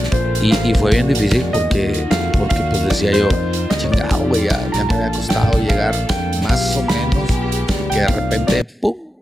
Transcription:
Already playing: A3 C4 D4 F#4 D5
0.03 snare
0.11 A#1 A#2 A#3 C4 F4 A4 C5, kick, closed hi-hat
0.35 closed hi-hat
0.51 A1 A#3 F4 A4 C5 F5, snare, closed hi-hat
0.75 C2, kick, closed hi-hat
0.91 A#1 A#2 G#3 A#3 D4 F#4 G#4 C5, kick, closed hi-hat
0.98 D5
1.15 closed hi-hat
1.30 F2 A#3 F#4 G#4 D5, kick, snare, closed hi-hat
1.53 E2 D#5, closed hi-hat
1.70 D#2 D#3 A#3 D#4 F4 F#4 D#5, kick, closed hi-hat
1.94 closed hi-hat
2.10 F2 A#3 F4 F#4 A4 F5, snare, closed hi-hat
2.34 D2, kick, closed hi-hat
2.49 D#2 A#3 F4 F#4 D5 F5, kick, closed hi-hat
2.74 closed hi-hat
2.90 F2 A#3 F4 F#4 D5 D#5, kick, snare, closed hi-hat
3.13 C5, snare, closed hi-hat
3.30 F2 C4 F4 A#4 D#5, kick, closed hi-hat
3.53 closed hi-hat
3.70 D2 C4 F4 A4 D#5, snare, closed hi-hat
3.76 A#4
3.84 C#5
3.92 D#2 D5, kick, closed hi-hat
4.10 F2 A3 D#4 G4 A4 F5, kick, closed hi-hat
4.34 closed hi-hat
4.50 C2 D#4 G4 A4 G5, kick, snare, closed hi-hat
4.72 B1 A#5, snare, closed hi-hat
4.89 A#1 A#2 A#3 D4 A4 A#4 F5 A5, kick, closed hi-hat
5.13 closed hi-hat
5.29 A1 D4 A4 A#4 C#5 G5, snare, closed hi-hat
5.35 D5
5.53 C2, kick, closed hi-hat
5.69 A#1 D4 A4 A#4 F5, kick, closed hi-hat
5.93 closed hi-hat
6.09 F2 D4 A4 A#4 F5 G5, kick, snare, closed hi-hat
6.33 closed hi-hat
6.41 snare
6.49 B1 B2 G#3 B3 F4 G4 G#4 F5, kick, closed hi-hat
6.72 closed hi-hat
6.88 D2 B3 G4 G#4 F5 B5, snare, closed hi-hat
7.12 C2, kick, closed hi-hat
7.28 B1 B3 G4 G#4 G#5, kick, closed hi-hat
7.52 closed hi-hat
7.68 D2 B3 G4 G#4 D5, kick, snare, closed hi-hat
7.90 C#2 G5, closed hi-hat
8.07 C2 C3 F3 A#3 C4 D#4 F4 C#5 F5, kick, closed hi-hat
8.14 D5
8.31 closed hi-hat
8.47 A#1 A#3 D4 F4 D5, snare, closed hi-hat
8.53 D#4

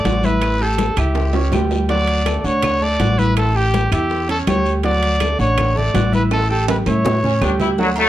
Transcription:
Already playing: D5
0.05 A1 F#4 F#5 F#6, high bongo, low bongo, high conga, high timbale, low timbale, short guiro
0.23 E4 B4 E5 E6, high conga, short guiro
0.41 high bongo, high timbale, long guiro, claves
0.60 G4 A4 G5 G6, high bongo, high conga
0.78 high bongo, high conga, high timbale, low timbale, short guiro
0.97 C#2 E4 G4 E5 E6, high timbale, short guiro, claves
1.15 high bongo, high conga, high timbale, long guiro
1.33 C#4 C#5 C#6, high bongo, high conga, low timbale
1.52 D2 G3 G4 G5, high bongo, low bongo, high conga, low timbale, short guiro, claves
1.71 high bongo, high conga, low timbale, short guiro
1.89 F#3 F#4 D5 F#5, high bongo, high conga, high timbale, long guiro
2.07 high conga, high timbale
2.26 A3 A4 A5, high bongo, high conga, high timbale, low timbale, short guiro, claves
2.39 D5
2.44 D2 D4 C#5 F#5, high conga, short guiro
2.62 high bongo, high conga, low conga, high timbale, long guiro, claves
2.81 A3 A4 D5 A5, high conga
3.00 A1 F#4 F#5 F#6, high bongo, low bongo, high conga, high timbale, low timbale, short guiro
3.18 E4 B4 E5 E6, high conga, short guiro
3.37 A4, high bongo, high timbale, long guiro, claves
3.55 G4 G5 G6, high bongo, high conga
3.74 high bongo, high conga, high timbale, low timbale, short guiro
3.92 E2 E4 G4 E5 E6, high timbale, short guiro, claves
4.10 high bongo, high conga, long guiro
4.28 C#4 A4 C#5 C#6, high bongo, high conga, high timbale
4.47 D2 G3 G4 C#5 G5, high bongo, low bongo, high conga, high timbale, low timbale, short guiro, claves
4.66 high bongo, high conga, short guiro
4.83 F#3 F#4 D5 F#5, high bongo, high conga, high timbale, long guiro
5.03 high conga, high timbale
5.20 A3 A4 A5, high bongo, high conga, high timbale, low timbale, short guiro, claves
5.39 A1 D4 C#5 F#5, high conga, short guiro
5.58 high bongo, high conga, low conga, high timbale, long guiro, claves
5.75 A3 A4 D5 A5, high conga, low conga
5.94 A1 F#4 F#5 F#6, high bongo, low bongo, high conga, high timbale, low timbale, short guiro
6.12 E4 B4 E5 E6, high conga, short guiro
6.31 A4, high bongo, high conga, high timbale, long guiro, claves
6.49 G4 A4 G5 G6, high bongo, high conga
6.68 B4, high bongo, high conga, high timbale, short guiro
6.86 A2 E4 C#5 E5 E6, high conga, high timbale, short guiro, claves
7.05 high bongo, low conga, low timbale, long guiro
7.23 C#4 C#5 C#6, high bongo, low conga
7.42 D2 G3 D4 G4 G5, high bongo, low bongo, low conga, short guiro, claves
7.60 E4, high bongo, low conga, low timbale, short guiro
7.78 D3 F#3 F#4 F#5, cowbell, high conga, long guiro
7.96 F#3 A3 A4 A5, cowbell, high conga, low agogo

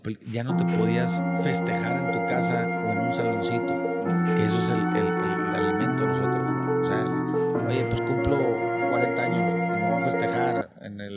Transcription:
0.48 F2 C#4 A#4 F5
0.73 A#4
0.94 F4
1.17 C#4
1.39 A#4
1.62 F4
1.85 C#4
2.08 A#4
2.32 F3
2.53 A#4
2.76 F4
2.97 C#4
3.19 A#4
3.42 F4
3.63 C#4
3.85 A#4
4.04 F2 D#4 A4 F#5
4.27 A4
4.50 F#4
4.74 D#4
4.95 A4
5.16 F#4
5.38 D#4
5.58 A4
5.81 C3
6.01 A4
6.23 F#4
6.47 D#4
6.67 A4
6.90 F#4
7.11 D#4
7.34 A4
7.54 A#2 C#4 A#4 F5
7.76 A#4
7.96 F4
8.17 C#4
8.39 A#4
8.61 F4
8.82 C#4
9.03 A#4
9.27 F3
9.48 A#4
9.69 F4
9.89 C#4
10.14 A#4
10.34 F4
10.57 C#4

